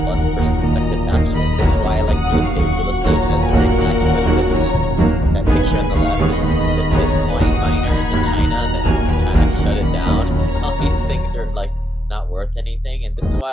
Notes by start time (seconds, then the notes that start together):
Already playing: D#1 A#2 F#3 A#3 D#4 A#4 F#5
0.14 D#2 D#3 F#3 A#3, taiko low
0.38 D#2 D#3 A#3 D#4
0.63 D#2 D#3 F#3 A#3 D#5 A#5, taiko low
0.87 D#2
1.11 D#2 D#3 A#3 D#4, taiko
1.35 D#3 D#5 B5
1.59 D#1 D#2 A#2 F#3 A#3 F#4 C#5 A#5, taiko
1.83 D#2 D#3 F#3 C#4
2.07 D#2 C#3 D#3 A#3 C#4 F#5 D#6, taiko low
2.31 D#2 F#3 A#3 F#4
2.44 F5 C#6
2.56 D#2 D#3 F#3 C#4 F#5 C#6, taiko low
2.81 D#2
3.04 D#2 F#3 A#3 F#4 C#5 A#5, taiko
3.30 D#3
3.41 B4 G#5
3.52 D#2 F#3 A#3 F#4 A#4 F#5, taiko
3.77 D#2 D#3 F#3 C#4
4.01 D#2 C#3 D#3 A#3 C#4, taiko low
4.25 D#2 F#3 A#3 F#4
4.50 D#2 D#3 F#3 C#4 C#5 A#5, taiko low
4.74 D#2, taiko mid
4.97 D#2 F#3 A#3 F#4, taiko high
5.22 D#3, taiko low
5.46 D#2 D#3 G#3 B3 D#4 G#4 B4 G#5, taiko
5.71 D#2 D#3 G#3 D#4
5.95 D#2 D#3 B3 D#4 F5 C#6, taiko low
6.19 D#2 G#3 B3 G#4
6.32 D#5 B5
6.43 D#2 D#3 G#3 D#4 D#5 B5, taiko low
6.67 D#2
6.91 D#2 G#3 B3 G#4 C#5 A#5, taiko
7.15 D#3
7.28 B4 G#5
7.39 D#1 D#2 A#2 D#3 F#3 A#3 F#4 F#5 D#6, taiko
7.64 D#2 D#3 F#3 A#3 D#4
7.88 D#2 D#3 A#3 B5 G#6, taiko low
8.13 D#2 D#3 A#3 F#4, taiko rim
8.26 A#5 F#6
8.37 D#2 D#3 F#3 A#3 D#4 A#5 F#6, taiko low
8.61 D#2, taiko rim
8.85 D#2 D#3 A#3 F#4 G#5 F6, taiko
9.10 D#3 B4 G#5
9.33 D#2 F#3 A#3 C#4 F#4 A#4 F#5, taiko
9.58 D#2 D#3 F#3 C#4
9.82 D#2 C#3 D#3 A#3 C#4 D#5 B5, taiko low
10.06 D#2 F#3 A#3 F#4
10.20 C#5 A#5
10.30 D#2 D#3 F#3 C#4 C#5 A#5, taiko low
10.55 D#2, taiko rim
10.79 D#2 F#3 A#3 F#4, taiko
11.04 D#3
13.22 D#1 D#2 D#3 G#3 B3 D#4 B4 D#5 G#5, taiko